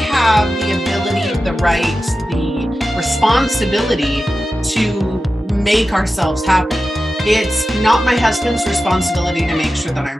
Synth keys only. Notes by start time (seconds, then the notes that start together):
Already playing: A#3 D#4 G4
0.37 C4 F4 G4
1.35 A#3 G4 A4
1.59 F5
1.71 G5
1.83 A5
2.08 A#5
2.32 C4 D4 A#4
4.27 D#4 G4 A#4
6.22 D#4 A#4 C5
8.17 D4 F4 C5